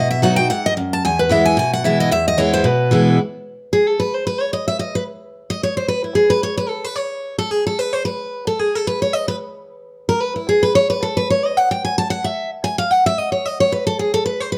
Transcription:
Already playing: B2 D#5
0.11 E5
0.22 F#3 B3 D#4 F#4 F#5
0.36 D#4 F#4 G5
0.50 G#2 F#5
0.66 D#5
0.77 F#2
0.93 A5
1.05 E2 G#5
1.19 B4
1.29 E3 G#3 B3 E4 E5
1.46 G#5
1.57 B2 G#5
1.73 F#5
1.84 E3 G#3 B3 E4 E5
2.00 D#5
2.11 E2 E5
2.28 D#5
2.38 E3 G#3 B3 E4 C#5
2.53 C5
2.64 B2 B4
2.91 E3 G#3 B3 E4
3.73 G#4
3.88 A4
4.00 B4
4.15 C5
4.27 B4
4.41 C#5
4.53 D#5
4.68 E5
4.79 D#5
4.95 B4
5.50 D#5
5.63 C#5
5.77 C5
5.88 B4
6.04 E4
6.15 G#4
6.30 B4
6.43 C#5
6.57 B4
6.69 A4
6.84 B4
6.96 C#5
7.38 A4
7.51 G#4
7.67 A4
7.79 B4
7.93 C5
8.05 B4
8.47 A4
8.59 G#4
8.75 A4
8.87 B4
9.02 C#5
9.13 D#5
9.28 B4
10.09 A#4
10.21 B4
10.36 E4
10.49 G#4
10.63 B4
10.75 C#5
10.90 B4
11.03 A4
11.17 B4
11.30 C#5
11.45 D#5
11.57 F#5
11.71 G5
11.85 G#5
11.98 A5
12.10 F#5
12.24 E5
12.64 G#5
12.78 F5
12.91 F#5
13.06 E5
13.18 D#5
13.32 C#5
13.45 D#5
13.60 C#5
13.72 B4
13.87 A4
13.99 G#4
14.14 A4
14.26 B4
14.40 C5
14.52 B4

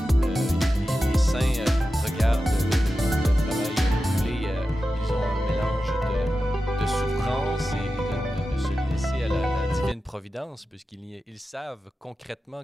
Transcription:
0.09 C2 G3 B3 D4 E4 E5 B5, kick, closed hi-hat, cabasa
0.23 C5, closed hi-hat, cabasa
0.35 C3 F#5, open hi-hat
0.48 E2 G3 D4 E4, closed hi-hat, high conga, cabasa
0.62 E5, kick, snare, closed hi-hat, cabasa
0.75 G2, closed hi-hat, cabasa
0.87 C3 G3 D4 E4 C5, open hi-hat, high conga, low conga
1.01 C2 F#5, closed hi-hat, cabasa
1.14 C5, kick, closed hi-hat, cabasa
1.27 C5, high conga, cabasa
1.41 C3 G4, kick, open hi-hat
1.54 G3 D4 E4, closed hi-hat, cabasa
1.67 E5, kick, snare, closed hi-hat, high conga, cabasa
1.80 G5, low conga, cabasa
1.93 D2 D4 A4 F#5 A5 C6, open hi-hat
2.07 closed hi-hat, high conga, cabasa
2.19 D2 F#3 A3 C4 E4, kick, closed hi-hat, cabasa
2.33 D5, closed hi-hat, cabasa
2.46 A1 F#5, kick, open hi-hat
2.59 F#2 F#3 A3 C4 E4, closed hi-hat, high conga, cabasa
2.72 F#5, kick, snare, closed hi-hat, cabasa
2.85 A1, snare, closed hi-hat, cabasa
2.98 A1 F#3 A3 C4 E4 D5, open hi-hat, low conga
3.12 D2 F#5, closed hi-hat, cabasa
3.25 D5, kick, closed hi-hat, cabasa
3.38 D5, closed hi-hat, high conga, cabasa
3.51 A4, open hi-hat, low conga
3.65 closed hi-hat, cabasa
3.77 F#3 A3 C4 A4 F#5, kick, snare, closed hi-hat, high conga, cabasa
3.91 A1 A5, low conga, cabasa
4.03 F#2 F#3 A3 C4 E4 A5, open hi-hat
4.17 A1, closed hi-hat, high conga, cabasa
4.29 A1 A3 C4 A4 E5 B5 C6
4.43 A4
4.56 D5
4.69 high conga
4.83 C5
5.09 A4 B4, high conga, low conga
5.22 D5
5.35 A4 C5
5.49 A4, high conga
5.62 E4, low conga
5.88 B4 C5, high conga
6.02 E5, low conga
6.13 G1 A3 B3 D4 B4 D5 F#5 D6
6.27 high conga
6.41 B4
6.54 G4
6.67 G4 B4
6.81 high conga
6.93 B4
7.19 G4, low conga
7.33 B4
7.46 G4
7.59 G4, high conga
7.72 D4, low conga
7.99 B4, high conga
8.12 D5, low conga
8.25 D5
8.38 high conga
8.50 C2 G3 D4 E4 E5 B5
8.65 C5
8.78 F#5
8.91 high conga
9.04 E5
9.30 B4 C5, high conga, low conga
9.44 F#5
9.57 C5
9.70 C5, high conga
9.83 G4, low conga

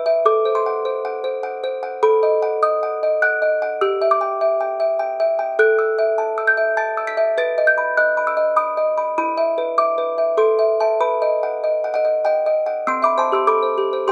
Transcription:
Already playing: E4 B4 E6
0.06 E5
0.26 A4 D6
0.45 C5
0.55 C6
0.66 F#5
0.85 C5
1.05 F#5
1.24 C5
1.43 F#5
1.64 C5
1.83 F#5
2.03 A4 B5
2.23 D#5
2.42 F#5
2.63 D#5 D#6
2.83 F#5
3.03 D#5
3.22 F#5 F#6
3.42 D#5
3.62 F#5
3.81 G4 E6
4.01 E5
4.11 D6
4.21 G5
4.41 E5
4.61 G5
4.80 E5
4.99 G5
5.20 E5
5.39 G5
5.59 A4 F#6
5.79 E6
5.98 E5
6.18 A5
6.38 E6
6.47 G6
6.57 E5
6.77 A5 A6
6.97 E6
7.07 B6
7.17 E5
7.38 B4 A6
7.58 D#5
7.67 G6
7.78 B5
7.97 D#5 F#6
8.17 B5
8.27 E6
8.37 D#5
8.56 B5 D#6
8.77 D#5
8.98 B5
9.18 E4 B5
9.37 E5
9.58 B4
9.78 E5 D6
9.98 B4
10.18 E5
10.37 A4 C6
10.59 E5
10.80 E5 A5
11.00 B4 B5
11.22 D#5
11.43 F#5
11.64 D#5
11.84 F#5
11.94 D#5 F#5
12.05 D#5
12.25 D#5 F#5 G5
12.46 D#5
12.66 F#5
12.87 C4 C6 E6
13.02 E5 B5 D6
13.18 C5 A5 C6
13.32 G4 C6 E6
13.47 A4 B5 D6
13.62 C5
13.78 G4
13.93 C5
14.08 G4 C6

